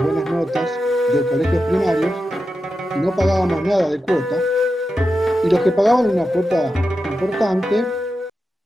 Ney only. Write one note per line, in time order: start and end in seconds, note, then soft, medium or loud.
0.00 0.49 G4 medium
0.48 0.55 C5 medium
0.55 1.45 B4 medium
0.55 0.60 C5 medium
1.43 2.04 A4 medium
2.03 2.32 G4 medium
2.32 3.22 F#4 medium
3.20 3.82 G4 medium
4.09 4.98 B4 medium
4.97 5.57 A4 loud
5.56 5.85 B4 medium
5.85 5.95 B4 medium
5.94 6.03 C5 medium
6.02 6.11 B4 medium
6.10 6.19 C5 medium
6.18 6.27 B4 medium
6.26 6.35 C5 medium
6.34 6.44 B4 medium
6.42 6.52 C5 medium
6.51 6.68 B4 medium
6.67 6.76 A4 medium
6.75 7.65 G4 medium
7.64 8.24 B4 medium